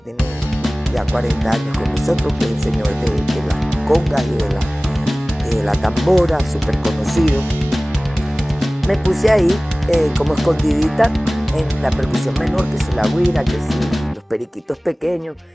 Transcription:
0.19 0.38 D2 loud
0.19 kick loud
0.19 crash loud
0.42 0.61 D2 medium
0.42 kick medium
0.42 ride medium
0.53 kick medium
0.64 0.83 D2 medium
0.64 snare loud
0.64 ride loud
0.86 1.05 C#2 loud
0.86 kick medium
0.86 ride medium
0.97 kick medium
1.08 1.27 D2 medium
1.08 kick loud
1.08 ride loud
1.30 1.49 D2 loud
1.30 kick medium
1.30 ride medium
1.41 kick medium
1.52 1.71 C#3 medium
1.52 snare loud
1.52 ride loud
1.74 1.93 D2 medium
1.74 kick medium
1.74 ride medium
1.86 kick medium
1.97 2.16 D2 loud
1.97 kick loud
1.97 ride loud
2.18 2.38 D2 medium
2.18 kick medium
2.18 ride medium
2.30 kick medium
2.39 2.78 D2 medium
2.39 snare loud
2.39 ride loud
2.62 kick medium
2.62 ride medium
2.74 kick medium
2.85 3.04 D2 loud
2.85 kick loud
2.85 ride loud
3.07 3.26 D2 loud
3.07 kick medium
3.07 ride medium
3.18 kick medium
3.28 3.48 D2 loud
3.28 snare loud
3.28 ride loud
3.50 3.70 D2 loud
3.50 kick medium
3.50 ride medium
3.62 kick medium
3.72 3.92 D2 loud
3.72 kick medium
3.72 ride loud
3.94 4.14 D2 loud
3.94 kick medium
3.94 ride medium
4.06 kick medium
4.17 4.37 D2 medium
4.17 snare loud
4.17 ride medium
4.40 4.59 C#2 loud
4.40 kick loud
4.40 ride medium
4.51 kick medium
4.61 4.80 D2 loud
4.61 kick loud
4.61 ride loud
4.84 5.03 D2 medium
4.84 kick medium
4.84 ride medium
4.96 kick medium
5.06 5.25 C#3 loud
5.06 snare loud
5.06 ride loud
5.29 5.48 D2 loud
5.29 kick medium
5.29 ride medium
5.40 kick medium
5.51 5.70 D2 medium
5.51 kick medium
5.51 ride loud
5.73 5.92 D2 medium
5.73 kick medium
5.73 ride medium
5.84 kick medium
5.95 6.33 D2 medium
5.95 snare loud
5.95 ride loud
6.18 kick medium
6.18 ride medium
6.29 kick medium
6.39 6.58 D2 medium
6.39 kick loud
6.39 ride loud
6.62 6.80 D2 loud
6.62 kick loud
6.62 ride medium
6.73 kick medium
6.84 7.02 D2 loud
6.84 snare loud
6.84 ride loud
7.06 7.24 D2 medium
7.06 snare medium
7.17 floor tom medium
7.28 7.47 D2 loud
7.28 kick loud
7.28 ride loud
7.28 crash medium
7.50 7.69 D2 medium
7.50 kick medium
7.50 ride medium
7.61 kick medium
7.72 7.91 D2 medium
7.72 snare loud
7.72 ride medium
7.94 8.13 C#2 loud
7.94 kick medium
7.94 ride medium
8.05 kick medium
8.17 8.35 D2 loud
8.17 kick loud
8.17 ride loud
8.39 8.57 D2 loud
8.39 kick medium
8.39 ride medium
8.50 kick medium
8.61 8.79 C#3 medium
8.61 snare loud
8.61 ride medium
8.83 9.02 D2 loud
8.83 kick medium
8.83 ride medium
8.94 kick medium
9.05 9.24 D2 loud
9.05 kick medium
9.05 ride loud
9.28 9.46 D2 medium
9.28 kick medium
9.28 ride medium
9.39 kick loud
9.49 9.87 D2 medium
9.49 snare loud
9.49 ride loud
9.71 kick loud
9.71 ride medium
9.83 kick medium
9.93 10.12 D2 loud
9.93 kick loud
9.93 ride loud
10.15 10.34 D2 loud
10.15 kick loud
10.15 ride medium
10.27 kick medium
10.37 10.56 D2 medium
10.37 snare loud
10.37 ride loud
10.59 10.78 D2 loud
10.59 kick medium
10.59 ride medium
10.71 kick medium
10.82 11.01 D2 loud
10.82 kick medium
10.82 ride loud
11.04 11.22 D2 loud
11.04 kick medium
11.04 ride medium
11.15 kick medium
11.25 11.44 D2 medium
11.25 snare loud
11.25 ride loud
11.48 11.67 C#2 loud
11.48 kick loud
11.48 ride medium
11.59 kick medium
11.70 11.89 D2 medium
11.70 kick loud
11.70 ride loud
11.92 12.10 D2 loud
11.92 kick medium
11.92 ride medium
12.03 kick medium
12.12 12.32 C#3 loud
12.12 snare loud
12.12 ride medium
12.36 12.55 D2 loud
12.36 kick medium
12.36 ride medium
12.47 kick medium
12.58 12.77 D2 medium
12.58 kick medium
12.58 ride loud
12.80 12.99 D2 loud
12.80 kick medium
12.80 ride medium
12.92 kick medium
13.01 13.39 D2 medium
13.01 snare loud
13.01 ride loud
13.25 kick loud
13.25 ride medium
13.36 kick medium
13.47 13.65 D2 medium
13.47 kick loud
13.47 snare medium
13.68 13.87 D2 medium
13.68 snare medium
13.81 snare medium
13.91 14.10 D2 medium
13.91 snare medium

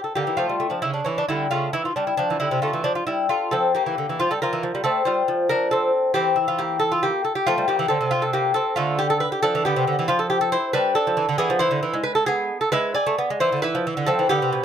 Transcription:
0.04 0.15 A4 medium
0.15 0.27 D3 medium
0.15 0.37 A#3 medium
0.15 0.37 G4 medium
0.27 0.38 E3 medium
0.37 0.49 F3 medium
0.37 0.59 A3 medium
0.37 0.69 F4 medium
0.49 0.60 G3 medium
0.60 0.71 A3 medium
0.70 0.82 F3 medium
0.70 0.82 D4 medium
0.82 1.00 C#3 medium
0.82 0.93 E4 medium
0.94 1.06 D4 medium
1.05 1.23 E3 medium
1.05 1.17 C#4 medium
1.18 1.28 D4 medium
1.28 1.46 D3 medium
1.28 1.51 G3 medium
1.28 1.50 E4 medium
1.51 1.68 C#3 medium
1.51 1.73 A3 medium
1.51 1.73 F4 medium
1.73 1.90 E3 medium
1.73 1.85 E4 medium
1.85 1.95 F4 medium
1.96 2.13 G3 medium
1.96 2.07 D4 medium
2.07 2.17 E4 medium
2.17 2.39 F3 medium
2.17 2.39 D4 medium
2.30 2.40 E3 medium
2.40 2.51 D3 medium
2.40 2.62 G3 soft
2.40 2.61 E4 medium
2.51 2.62 C3 medium
2.62 2.73 D3 medium
2.62 2.84 A3 medium
2.62 2.84 F4 medium
2.73 2.85 E3 medium
2.84 3.01 F3 medium
2.84 2.95 D4 medium
2.95 3.06 F4 medium
3.07 3.29 G3 medium
3.07 3.29 E4 medium
3.29 3.51 A3 medium
3.29 3.51 F4 medium
3.51 3.77 F3 medium
3.51 3.74 C4 medium
3.51 3.74 A4 medium
3.75 4.17 A#3 medium
3.75 4.18 G4 medium
3.86 3.97 E3 medium
3.98 4.09 D3 medium
4.09 4.20 E3 medium
4.20 4.31 F3 medium
4.20 4.31 F4 loud
4.31 4.42 G3 medium
4.31 4.41 A4 medium
4.42 4.53 F3 medium
4.42 4.82 F4 medium
4.42 4.83 A#4 loud
4.53 4.63 E3 medium
4.63 4.74 F3 medium
4.75 4.84 G3 medium
4.84 5.00 A3 medium
4.84 5.05 C4 medium
4.84 5.05 A4 loud
5.05 5.22 G3 medium
5.05 5.47 F4 medium
5.05 5.47 C5 medium
5.28 5.91 F3 medium
5.49 5.70 D4 medium
5.49 5.70 A#4 loud
5.71 6.13 C4 medium
5.71 6.13 A4 medium
6.14 7.10 E3 medium
6.14 6.36 C4 medium
6.14 6.36 G4 loud
6.36 6.47 E4 medium
6.48 6.59 F4 medium
6.58 6.80 A#3 medium
6.58 6.79 G4 loud
6.79 6.91 A4 loud
6.92 7.03 F4 medium
7.03 7.24 A#3 medium
7.03 7.24 G4 loud
7.25 7.35 A4 medium
7.35 7.46 G4 medium
7.47 7.57 F3 medium
7.47 7.67 A3 medium
7.47 7.67 F4 loud
7.58 7.68 G3 medium
7.68 7.79 F3 medium
7.68 7.88 A#3 medium
7.68 7.88 G4 medium
7.79 7.89 E3 medium
7.88 8.00 D3 medium
7.88 8.10 C4 medium
7.88 8.10 A4 medium
8.01 8.55 C3 medium
8.11 8.22 F4 loud
8.22 8.33 A4 medium
8.33 8.54 A#3 medium
8.33 8.54 G4 loud
8.54 8.76 C4 medium
8.54 8.75 A4 medium
8.76 9.25 D3 medium
8.76 8.97 A3 medium
8.76 8.97 F4 loud
8.99 9.10 G4 loud
9.10 9.20 A4 loud
9.20 9.32 B4 loud
9.32 9.42 G4 medium
9.42 9.53 F3 medium
9.42 9.63 D4 medium
9.42 9.64 A4 loud
9.55 9.65 E3 medium
9.65 9.76 D3 medium
9.65 10.06 B3 medium
9.65 10.06 G4 loud
9.76 9.86 C3 medium
9.87 9.97 D3 medium
9.99 10.08 E3 medium
10.08 10.56 F3 loud
10.08 10.19 F4 loud
10.19 10.29 A4 medium
10.30 10.40 G4 loud
10.41 10.52 A4 loud
10.52 10.73 E4 medium
10.52 10.73 C5 loud
10.73 10.97 G3 medium
10.73 10.94 D4 medium
10.73 10.94 B4 loud
10.95 11.36 D4 medium
10.95 11.36 A4 loud
11.07 11.17 F3 medium
11.17 11.27 E3 medium
11.29 11.38 D3 medium
11.38 11.49 E3 medium
11.38 11.59 B3 loud
11.38 11.59 G#4 loud
11.50 11.60 F3 medium
11.59 11.70 E3 loud
11.59 12.02 E4 medium
11.59 12.02 C5 loud
11.71 11.81 D3 medium
11.83 11.93 E3 medium
11.94 12.51 G#3 medium
12.03 12.15 B4 loud
12.15 12.26 A4 loud
12.26 12.59 B3 medium
12.26 12.59 G#4 loud
12.61 12.71 A4 medium
12.72 12.97 G#3 medium
12.72 12.94 E4 loud
12.72 12.94 B4 loud
12.94 13.38 G#4 medium
12.94 13.38 D5 loud
13.07 13.17 A3 medium
13.18 13.29 B3 medium
13.30 13.41 G#3 medium
13.40 13.51 E3 medium
13.40 13.62 E4 medium
13.40 13.62 C5 loud
13.52 13.63 D3 medium
13.62 13.74 E3 medium
13.62 14.05 E4 medium
13.62 14.05 B4 loud
13.75 13.85 F3 medium
13.87 13.97 E3 medium
13.97 14.07 D3 medium
14.06 14.18 F3 medium
14.06 14.28 C4 medium
14.06 14.28 A4 loud
14.19 14.29 E3 medium
14.29 14.41 D3 medium
14.29 14.65 B3 medium
14.29 14.65 G4 loud
14.42 14.52 C3 medium
14.53 14.63 B2 medium

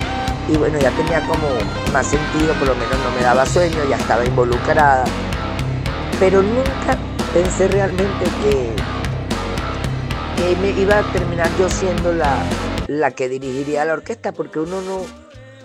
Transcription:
0.01 0.18 C1 medium
0.01 0.26 C2 loud
0.01 0.26 G2 loud
0.01 0.27 C3 loud
0.01 0.29 G5 loud
0.01 kick medium
0.27 0.45 C1 loud
0.27 0.51 C2 medium
0.27 0.51 G2 medium
0.27 kick loud
0.27 crash medium
0.54 0.72 F1 loud
0.54 0.78 C2 medium
0.54 0.78 G2 medium
0.54 kick loud
0.81 0.98 C1 loud
0.81 1.06 C2 medium
0.81 1.06 G2 medium
0.81 1.07 C3 loud
0.81 kick loud
0.81 snare loud
0.81 crash medium
0.96 1.08 A#5 loud
1.07 1.24 C1 loud
1.07 1.31 C2 medium
1.07 1.32 G2 medium
1.07 1.24 G5 loud
1.07 kick loud
1.24 1.36 A#5 medium
1.33 1.51 C1 medium
1.33 1.58 C2 medium
1.33 1.58 G2 medium
1.33 kick loud
1.33 crash medium
1.37 2.12 C3 medium
1.37 1.50 F5 loud
1.50 1.63 D#5 loud
1.60 1.77 C1 loud
1.60 1.84 C2 medium
1.60 1.85 G2 medium
1.60 1.75 F5 medium
1.60 kick medium
1.76 1.90 C5 loud
1.87 2.04 C1 medium
1.87 2.11 C2 medium
1.87 2.11 G2 medium
1.87 2.03 A#4 loud
1.87 kick loud
1.87 snare loud
1.87 crash medium
2.03 2.15 C5 loud
2.13 2.30 G1 medium
2.13 2.38 C2 loud
2.13 2.39 G2 loud
2.13 2.39 C3 loud
2.13 2.28 G4 loud
2.13 kick medium
2.28 2.41 F4 medium
2.40 2.57 F#1 medium
2.40 2.65 F#2 loud
2.40 2.65 C#3 medium
2.40 2.66 F#3 loud
2.40 2.55 F#4 loud
2.40 kick loud
2.40 crash medium
2.54 2.67 D#4 medium
2.66 2.84 G1 loud
2.66 2.92 F#2 medium
2.66 2.92 C#3 medium
2.66 2.92 F#3 loud
2.66 kick medium
2.80 2.92 D#4 medium
2.93 3.10 G#1 medium
2.93 3.18 G#2 medium
2.93 3.19 D#3 loud
2.93 3.19 G#3 loud
2.93 3.45 D#4 loud
2.93 kick loud
2.93 snare medium
3.19 3.37 D2 loud
3.19 3.44 G#2 medium
3.19 3.44 D#3 medium
3.19 snare loud
3.34 snare medium
3.46 3.71 C1 medium
3.46 3.67 C2 medium
3.46 kick medium
3.46 crash loud
3.46 crash medium
3.72 3.98 C1 loud
3.72 3.99 C2 loud
3.72 kick medium
3.99 4.25 C#1 medium
3.99 4.25 C#2 loud
3.99 snare loud
3.99 crash medium
4.26 4.51 C1 medium
4.26 4.48 C2 medium
4.26 kick loud
4.52 4.78 C1 medium
4.52 4.78 C2 loud
4.52 kick loud
4.52 crash medium
4.79 5.04 C1 medium
4.79 5.01 C2 medium
4.79 kick loud
5.06 5.32 F#1 medium
5.06 5.32 F#2 medium
5.06 snare loud
5.06 crash medium
5.33 5.58 C1 loud
5.33 5.59 C2 loud
5.33 kick loud
5.59 5.84 C1 medium
5.59 5.81 C2 medium
5.59 kick medium
5.59 crash medium
5.86 6.11 D#1 loud
5.86 6.12 D#2 loud
5.86 kick medium
6.12 6.62 F1 medium
6.12 6.65 F2 loud
6.12 snare loud
6.12 crash medium
6.65 6.91 C1 loud
6.65 6.91 C2 loud
6.65 kick loud
6.65 crash medium
6.92 7.17 C1 medium
6.92 7.13 C2 medium
6.92 kick loud
7.19 7.44 C#1 loud
7.19 7.45 C#2 loud
7.19 snare loud
7.19 crash medium
7.45 7.70 G#1 loud
7.45 7.71 G#2 loud
7.45 kick loud
7.71 7.97 C1 medium
7.71 7.93 C2 medium
7.71 kick medium
7.71 crash medium
7.98 8.23 C1 loud
7.98 8.24 C2 loud
7.98 kick medium
8.24 8.50 C#1 medium
8.24 8.51 C#2 loud
8.24 snare loud
8.24 crash medium
8.51 8.77 C1 medium
8.51 8.73 C2 medium
8.51 kick loud
8.78 9.03 C1 loud
8.78 9.04 C2 loud
8.78 kick loud
8.78 crash medium
9.05 9.30 C1 medium
9.05 9.27 C2 medium
9.05 kick medium
9.30 9.56 F#1 medium
9.30 9.57 F#2 medium
9.30 snare loud
9.30 crash medium
9.57 9.83 C1 loud
9.57 9.82 C2 loud
9.57 kick loud
9.83 10.10 C1 medium
9.83 10.06 C2 medium
9.83 kick loud
9.83 crash medium
10.10 10.36 D#1 loud
10.10 10.36 D#2 loud
10.10 kick medium
10.36 10.88 F1 loud
10.36 10.90 F2 loud
10.36 snare loud
10.36 crash medium
10.91 11.16 C1 medium
10.91 11.17 C2 loud
10.91 kick loud
10.91 crash medium
11.17 11.43 C1 medium
11.17 11.40 C2 medium
11.17 kick loud
11.44 11.70 C#1 medium
11.44 11.70 C#2 medium
11.44 snare loud
11.44 crash medium
11.71 11.96 G#1 medium
11.71 11.97 G#2 loud
11.71 kick loud
11.97 12.23 F1 medium
11.97 12.19 F2 medium
11.97 kick loud
11.97 crash medium
12.24 12.50 F1 medium
12.24 12.50 F2 loud
12.24 kick medium
12.51 12.77 F#1 medium
12.51 12.77 F#2 loud
12.51 snare loud
12.51 crash medium
12.77 12.87 F1 medium
12.77 12.87 F2 medium
12.77 kick medium

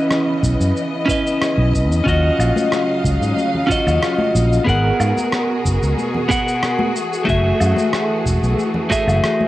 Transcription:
0.00 2.03 C#3 medium
0.00 2.02 E3 medium
0.00 2.03 B3 medium
0.00 1.03 C#4 medium
0.00 1.04 E4 medium
0.00 1.05 B4 medium
0.00 1.06 D#5 medium
0.00 4.63 D#5 medium
0.11 cross-stick medium
0.11 cabasa soft
0.43 0.55 B1 medium
0.43 kick medium
0.43 cabasa medium
0.60 0.71 F#2 medium
0.60 cabasa soft
0.77 cabasa soft
1.06 2.01 C#4 medium
1.06 2.02 E4 medium
1.06 2.03 B4 medium
1.06 kick loud
1.10 2.04 D#5 medium
1.10 cabasa medium
1.27 cabasa soft
1.41 cross-stick medium
1.41 cabasa soft
1.58 1.90 B1 medium
1.74 kick medium
1.74 cabasa medium
1.90 2.01 E2 medium
1.90 cabasa soft
2.04 2.29 D#2 medium
2.04 4.64 C#3 medium
2.04 4.64 F#3 medium
2.04 3.64 C#4 medium
2.04 3.65 F4 medium
2.04 3.66 F#4 medium
2.04 4.64 F5 medium
2.04 kick loud
2.08 3.67 D#5 medium
2.08 cabasa soft
2.39 2.50 A#1 medium
2.39 cabasa medium
2.39 low woodblock medium
2.56 high conga medium
2.56 cabasa soft
2.72 cross-stick medium
2.72 cabasa soft
3.04 3.16 C#2 medium
3.04 kick medium
3.04 cabasa medium
3.21 3.32 G#2 medium
3.21 cabasa soft
3.37 high conga medium
3.37 cabasa soft
3.54 low conga medium
3.67 4.62 C#4 medium
3.67 4.63 F4 medium
3.67 4.64 F#4 medium
3.67 kick medium
3.71 4.64 D#5 medium
3.71 cabasa medium
3.87 3.97 D#2 medium
3.87 cabasa soft
3.87 low woodblock medium
4.02 cross-stick medium
4.02 cabasa soft
4.18 high conga medium
4.35 4.58 A#1 loud
4.35 cabasa medium
4.53 cabasa soft
4.64 4.90 G#1 loud
4.64 6.93 B2 medium
4.64 6.25 B3 medium
4.64 9.47 F#4 medium
4.64 6.26 G#4 medium
4.64 9.47 G#4 medium
4.64 6.93 A#4 medium
4.64 6.27 A#4 medium
4.64 kick loud
4.69 6.27 F#5 medium
4.69 cabasa soft
5.00 5.11 G#2 medium
5.00 cabasa medium
5.00 low woodblock medium
5.17 high conga medium
5.17 cabasa soft
5.32 cross-stick loud
5.32 cabasa soft
5.65 5.77 F#1 medium
5.65 kick medium
5.65 cabasa medium
5.82 5.93 C#2 medium
5.82 cabasa soft
5.98 high conga medium
5.98 cabasa soft
6.14 low conga medium
6.29 6.93 B3 medium
6.29 6.93 G#4 medium
6.29 6.94 A#4 medium
6.29 6.94 F#5 medium
6.29 kick medium
6.29 cabasa medium
6.48 cabasa soft
6.63 cross-stick medium
6.63 cabasa soft
6.79 high conga medium
6.95 9.47 E3 medium
6.95 9.47 A3 medium
6.95 cabasa medium
7.13 cabasa soft
7.25 7.51 F#1 medium
7.25 8.86 A3 medium
7.25 8.87 F#4 medium
7.25 8.87 G#4 medium
7.25 kick loud
7.25 cabasa soft
7.30 8.88 E5 medium
7.60 7.72 F#2 medium
7.60 cabasa medium
7.60 low woodblock medium
7.76 high conga medium
7.76 cabasa soft
7.93 cross-stick medium
7.93 cabasa soft
8.26 8.37 E1 medium
8.26 kick medium
8.26 cabasa medium
8.43 8.53 B1 medium
8.43 cabasa soft
8.58 high conga medium
8.58 cabasa soft
8.74 low conga medium
8.90 9.47 A3 medium
8.90 9.47 F#4 medium
8.90 9.47 G#4 medium
8.90 9.47 E5 medium
8.90 kick medium
8.90 cabasa medium
9.07 9.18 F#1 loud
9.07 cabasa soft
9.07 low woodblock medium
9.24 cross-stick medium
9.24 cabasa soft
9.41 high conga medium

